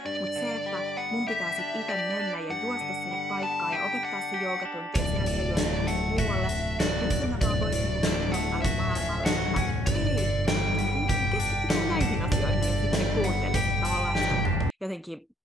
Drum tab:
HH |----------------|----------------|x-x-x-x-x-x-x-x-|x-x-x-x-x-x-x-x-|
SD |----------------|----------------|----o-------o---|----o-------o---|
T1 |----------------|----------------|----------------|----------------|
T2 |----------------|----------------|----------------|----------------|
FT |----------------|----------------|----------------|----------------|
BD |----------------|----------------|o-------o-----o-|o-------o-----o-|

HH |x-x-x-x-x-x-x-x-|x-x-x-x-x-x-----|
SD |----o-------o---|----o-------o---|
T1 |----------------|-------------o--|
T2 |----------------|--------------o-|
FT |----------------|---------------o|
BD |o-------o-----o-|o-------o-------|